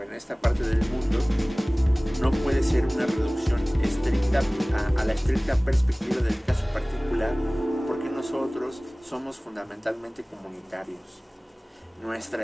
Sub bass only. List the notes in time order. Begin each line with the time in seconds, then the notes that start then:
0.45 D1
1.01 A1
1.39 D1
1.77 C2
1.96 D1
2.52 A1
3.47 E1
4.03 B1
4.41 E1
4.78 D1
4.97 E1
5.53 B1
6.48 D1